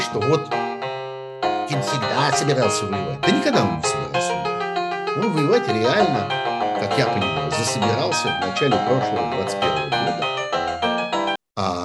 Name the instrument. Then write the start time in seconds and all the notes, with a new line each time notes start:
harpsichord
Already playing: A#2
0.22 G#4
0.52 A#2 G4
0.82 C3
1.43 G#2 F4
1.73 G2
1.87 D#4
2.02 C3 D4
2.17 D#4
2.32 C#3 G4 F5
2.62 D#3 G#4
2.93 C#3
3.23 C3 F4 G5
3.53 A#2 E4
3.84 C3 G#4
4.14 F3 C5 G#5
4.30 A#4
4.45 G#4
4.61 G4
4.76 F4
4.91 G4
5.07 G#4
5.22 A#4
5.37 G#4
5.53 G4
5.69 F4
5.84 D#4
6.00 G#2 F4 F5
6.15 C#3
6.30 C3 G5
6.46 A#2
6.61 G#2
6.75 G2
6.91 A2 C4 F5
7.06 A#2
7.21 C3 D#5
7.37 C#3
7.52 D#3 A5
7.67 C3
7.82 A#2 C#4 A#5
8.12 D#4 G#5
8.27 G5
8.42 C#4 F5
8.57 D#5
8.71 G#2 C4 F5
8.87 G2
9.01 G#2
9.16 A#2
9.32 C3
9.47 G2
9.62 C3 C4 D#5
9.77 G#5
9.92 A#2 D4 G5
10.07 F5
10.22 C3 D#5
10.37 D5
10.53 E2 C4 E5
10.68 F5
10.82 F2 A#3 G5
10.98 G#5
11.13 G2 E4 A#5
11.27 G5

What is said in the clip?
что вот Путин всегда собирался воевать. Да никогда он не собирался воевать. Он воевать реально, как я понимаю, засобирался в начале прошлого 21 года, а